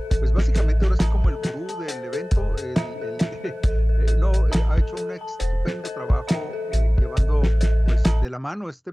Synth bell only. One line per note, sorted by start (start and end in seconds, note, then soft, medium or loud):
0.00 0.10 A4 loud
0.00 1.88 C5 medium
0.00 2.76 E5 medium
0.00 0.99 A5 medium
0.10 0.25 A4 medium
0.36 0.53 A4 medium
0.55 0.79 A4 loud
0.80 0.97 A4 medium
0.99 1.23 A5 medium
1.24 1.41 A4 medium
1.43 1.67 A4 medium
1.69 1.86 A5 medium
1.88 2.02 C5 medium
2.13 2.30 A4 medium
2.31 2.56 A4 loud
2.57 2.74 A4 medium
2.76 3.00 E5 medium
3.01 3.12 A4 medium
3.20 3.44 E5 medium
3.45 3.62 A4 medium
3.64 3.78 A4 medium
3.89 4.06 A4 medium
4.08 4.32 A4 medium
4.33 4.50 A4 medium
4.52 4.76 A5 medium
4.77 4.94 A4 medium
4.95 5.20 A4 medium
5.21 5.38 A5 medium
5.39 5.55 C5 medium
5.65 5.82 A4 medium
5.84 6.08 A4 loud
6.09 6.26 A4 medium
6.27 6.52 E5 medium
6.53 6.64 A4 medium
6.72 6.97 E5 medium
6.98 7.15 A4 medium
7.16 7.31 A4 medium
7.42 7.59 A4 medium
7.61 7.85 A4 medium
7.86 8.03 A4 medium
8.04 8.25 A5 medium